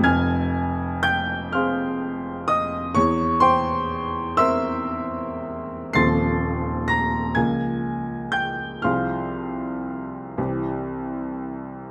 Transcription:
X:1
M:12/8
L:1/8
Q:3/8=41
K:Fm
V:1 name="Grand piano"
[af'a']2 [gg'] [fc'f']2 [ee'] [dd'] [cgc']2 [=ec'=e']3 | [c'=a'c'']2 [bb'] [_a_a']2 [gg'] [fc'f']3 z3 |]
V:2 name="Grand piano" clef=bass
[F,,,F,,]3 [CA]3 =E,,3 [CB]3 | [E,,,E,,F,C=A]3 [D,,F,B,B]3 [C,,F,C_A]3 [C,,=E,CG]3 |]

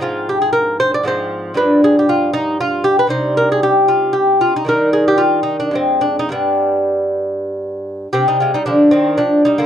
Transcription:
X:1
M:3/4
L:1/16
Q:1/4=114
K:Cm
V:1 name="Lute"
F2 G A B2 c d c4 | =B2 A G F2 E2 F2 G B | c2 B A G2 F2 G2 F E | B2 A G F2 E D C2 D E |
D8 z4 | [CG] [G,E] [A,F] [G,E] [F,D]2 [E,C]2 [F,D]2 [G,E] [D,B,] |]
V:2 name="Lute" clef=bass
[A,,F,C]8 [A,,F,C]4 | [G,,F,D]12 | [C,G,E]12 | [E,G,E]8 [F,,A,]4 |
[G,,G,=B,]12 | C,4 D,4 z4 |]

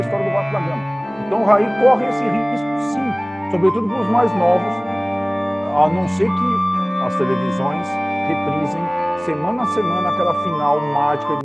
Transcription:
X:1
M:3/4
L:1/16
Q:1/4=63
K:Gdor
V:1 name="Flute"
e2 a4 g2 f4 | g a b c' b a g f g3 z | a2 d'4 c'2 g4 | a4 d'4 c' b a c' |]
V:2 name="Pipe organ"
^C,4 [^C,,A,EG]4 [D,A,Dd]4 | G,,4 [A,,B,Dd]4 [G,,B,Dd]4 | ^F,,4 [^F,CDd]4 [G,,B,Dd]4 | F,,4 [G,,A,Dd]4 [A,,A,Dd]4 |]
V:3 name="Cello" clef=bass
^C,4 ^C,,4 D,4 | G,,4 A,,4 G,,4 | ^F,,4 ^F,4 G,,4 | F,,4 G,,4 A,,4 |]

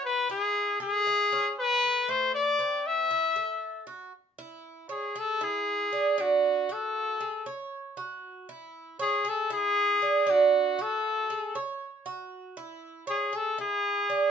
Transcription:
X:1
M:4/4
L:1/8
Q:1/4=117
K:E
V:1 name="Trumpet"
B G2 G3 B2 | =c =d2 e4 z | z3 G A G3 | F2 A3 z3 |
z3 G A G3 | F2 A3 z3 | z3 G A G3 |]
V:2 name="Cuban tres"
F E2 A E C2 A | A,2 =C2 E A2 F | z E2 c G E2 =d | =D2 F2 G c2 F- |
F E2 c G E2 =d | =D2 F2 G c2 F- | F E2 c G E2 =d |]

